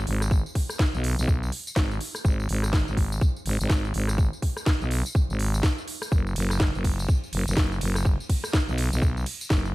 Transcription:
0.07 fm bass G#1, open hi-hat
0.21 cross-stick, tambourine
0.31 kick, tambourine
0.46 tambourine
0.55 kick, open hi-hat
0.70 cross-stick, tambourine
0.79 kick, snare, tambourine
0.94 fm bass B1, tambourine
1.04 open hi-hat
1.18 fm bass B1, tambourine
1.28 kick, tambourine
1.43 tambourine
1.52 open hi-hat
1.67 tambourine
1.76 fm bass G#1, kick, snare, tambourine
1.91 tambourine
2.01 open hi-hat
2.15 cross-stick, tambourine
2.25 fm bass G#1, kick, tambourine
2.40 tambourine
2.49 fm bass G#1, open hi-hat
2.63 cross-stick, tambourine
2.73 kick, snare, tambourine
2.87 fm bass G#1, tambourine
2.97 kick, open hi-hat
3.12 tambourine
3.21 kick, tambourine
3.36 tambourine
3.46 fm bass G#1, open hi-hat
3.60 fm bass G#1, tambourine
3.70 kick, snare, tambourine
3.85 tambourine
3.94 fm bass G#1, open hi-hat
4.08 cross-stick, tambourine
4.18 kick, tambourine
4.33 tambourine
4.42 kick, open hi-hat
4.57 cross-stick, tambourine
4.66 kick, snare, tambourine
4.81 fm bass B1, tambourine
4.91 open hi-hat
5.06 tambourine
5.15 kick, tambourine
5.29 fm bass G#1, tambourine
5.39 open hi-hat
5.54 tambourine
5.63 kick, snare, tambourine
5.78 tambourine
5.88 open hi-hat
6.02 cross-stick, tambourine
6.12 fm bass F#1, kick, tambourine
6.27 tambourine
6.36 fm bass F#1, open hi-hat, ride
6.50 cross-stick, tambourine
6.60 kick, snare, tambourine
6.74 fm bass F#1, tambourine
6.84 kick, open hi-hat, ride
6.99 tambourine
7.09 kick, tambourine
7.24 tambourine
7.33 fm bass F#1, open hi-hat, ride
7.47 fm bass F#1, tambourine
7.57 fm bass F#1, kick, snare, tambourine
7.72 tambourine
7.81 fm bass F#1, open hi-hat, ride
7.95 cross-stick, tambourine
8.05 kick, tambourine
8.20 tambourine
8.30 kick, open hi-hat, ride
8.44 cross-stick, tambourine
8.53 kick, snare, tambourine
8.68 fm bass B1, tambourine
8.78 open hi-hat, ride
8.92 fm bass B1, tambourine
9.02 kick, tambourine
9.17 tambourine
9.26 open hi-hat, ride
9.41 tambourine
9.50 fm bass F#1, kick, snare, tambourine
9.65 tambourine

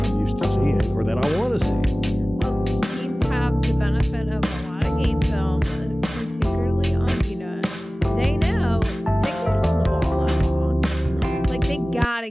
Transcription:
Already playing: fingered electric bass G#1, tine electric piano F#3 A#3 C4 G#4
0.04 closed hi-hat
0.41 fingered electric bass G1, tine electric piano F3 G#3 B3 G4, closed hi-hat
0.80 kick, closed hi-hat
1.23 snare, closed hi-hat
1.61 fingered electric bass G#1, tine electric piano F3 G#3 B3 D4, kick, closed hi-hat
1.84 kick, closed hi-hat
2.03 closed hi-hat
2.41 fingered electric bass G#1, tine electric piano F3 G#3 B3 G4, kick, closed hi-hat
2.66 closed hi-hat
2.83 snare, closed hi-hat
3.21 fingered electric bass C2, tine electric piano E3 A#3 D4 A4, kick, closed hi-hat
3.63 closed hi-hat
4.00 kick, closed hi-hat
4.43 snare, closed hi-hat
4.81 fingered electric bass D2, tine electric piano E3 A#3 D4 A4, kick, closed hi-hat
5.04 kick
5.22 kick, closed hi-hat
5.62 fingered electric bass C2, kick, snare, closed hi-hat
6.03 snare, closed hi-hat
6.42 fingered electric bass F1, tine electric piano F3 A3 E4 G4, kick, closed hi-hat
6.84 closed hi-hat
7.07 snare
7.20 kick, closed hi-hat
7.63 snare, closed hi-hat
8.01 fingered electric bass G1, tine electric piano F3 A3 E4 G4, kick, closed hi-hat
8.24 kick
8.42 fingered electric bass F1, kick, closed hi-hat
8.82 muted fingered electric bass stroke, kick, snare, closed hi-hat
9.06 fingered electric bass G1, tine electric piano E5 A5
9.23 tine electric piano C5 F5, snare, closed hi-hat
9.46 fingered electric bass G1, tine electric piano A4 E5
9.63 fingered electric bass E2, tine electric piano A4 D5, closed hi-hat
9.85 fingered electric bass D#2, tine electric piano G4 C5, kick
10.02 fingered electric bass D2, tine electric piano F3 C4 E4 F4, kick, closed hi-hat
10.12 tine electric piano G4
10.27 snare
10.40 kick, closed hi-hat, muted conga
10.83 snare, closed hi-hat
11.05 high conga, low conga
11.22 fingered electric bass C2, tine electric piano E3 C4 E4 G4, clean electric guitar F4 G4 C5, kick, closed hi-hat
11.28 tine electric piano F3
11.45 kick, closed hi-hat, high conga
11.62 kick, closed hi-hat, muted conga
12.02 muted conga

